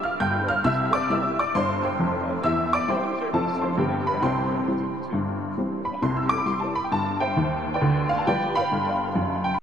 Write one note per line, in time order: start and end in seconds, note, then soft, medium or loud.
0.03 0.20 F5 medium
0.03 0.20 F6 medium
0.20 0.56 G1 medium
0.20 0.56 G2 medium
0.20 0.47 G5 medium
0.20 0.48 G6 medium
0.48 0.65 F5 medium
0.48 0.65 F6 medium
0.64 1.03 C2 medium
0.64 1.03 C3 medium
0.64 0.92 E5 medium
0.64 0.93 E6 loud
0.93 1.10 D5 medium
0.93 1.10 D6 loud
1.10 1.34 G3 soft
1.10 1.35 C4 soft
1.10 1.35 E4 soft
1.10 1.37 E5 medium
1.10 1.38 E6 medium
1.39 1.55 D5 medium
1.39 1.55 D6 medium
1.55 1.93 G1 medium
1.55 1.93 G2 medium
1.55 1.82 C5 medium
1.55 1.82 C6 loud
1.83 2.25 C5 medium
1.83 2.25 G5 medium
1.83 2.28 C6 medium
1.99 2.35 F1 medium
1.99 2.35 F2 medium
2.44 2.82 E2 medium
2.44 2.82 E3 medium
2.44 2.71 E5 medium
2.44 2.72 E6 loud
2.73 2.89 D5 medium
2.73 2.90 D6 loud
2.88 3.13 G3 soft
2.88 3.13 C4 soft
2.88 3.14 E4 soft
2.88 3.31 C5 medium
2.88 3.31 G5 medium
2.88 3.34 C6 medium
3.33 3.71 F1 medium
3.33 3.72 F2 medium
3.33 3.58 F3 soft
3.33 3.59 C4 soft
3.33 3.60 A4 medium
3.33 3.62 A5 medium
3.62 3.78 C5 soft
3.62 3.79 C6 medium
3.78 4.16 G1 soft
3.78 4.16 G2 medium
3.78 4.03 D3 soft
3.78 4.03 G3 soft
3.78 4.04 B3 soft
3.78 4.05 G4 medium
3.78 4.06 G5 medium
4.07 4.23 B4 medium
4.07 4.24 B5 medium
4.22 4.61 C2 medium
4.22 4.61 C3 medium
4.22 5.54 C5 soft
4.22 5.54 G5 medium
4.22 5.57 C6 medium
4.67 4.92 E3 soft
4.67 4.93 G3 soft
4.67 4.93 C4 soft
5.13 5.51 G1 medium
5.13 5.51 G2 medium
5.58 5.82 E3 soft
5.58 5.82 G3 soft
5.58 5.83 C4 soft
5.85 6.02 B5 medium
6.02 6.41 C2 medium
6.02 6.40 C3 medium
6.02 6.16 C6 medium
6.17 6.30 E6 medium
6.29 6.38 D6 loud
6.38 6.47 B5 medium
6.45 6.70 E3 soft
6.45 6.71 G3 soft
6.45 6.71 E4 soft
6.45 6.61 C6 medium
6.60 6.74 A5 medium
6.75 6.84 B5 medium
6.84 6.92 G5 medium
6.92 7.30 G1 medium
6.92 7.30 G2 medium
6.92 7.20 A5 medium
7.20 7.70 C5 medium
7.20 7.70 E5 soft
7.20 7.73 G5 medium
7.37 7.73 D#2 medium
7.37 7.73 D#3 medium
7.74 8.08 B4 soft
7.74 8.08 D5 medium
7.74 8.10 G5 medium
7.81 8.20 D2 medium
7.81 8.19 D3 medium
8.09 8.18 F5 medium
8.18 8.26 A5 medium
8.27 8.51 F3 soft
8.27 8.52 G3 soft
8.27 8.52 G4 soft
8.27 8.53 B4 medium
8.27 8.53 D5 medium
8.27 8.55 G5 medium
8.56 9.41 F5 medium
8.56 9.41 G5 medium
8.56 9.44 B5 loud
8.72 9.10 G1 medium
8.72 9.10 G2 medium
9.15 9.52 F#1 medium
9.15 9.52 F#2 medium
9.44 9.52 G5 medium
9.54 9.59 B5 medium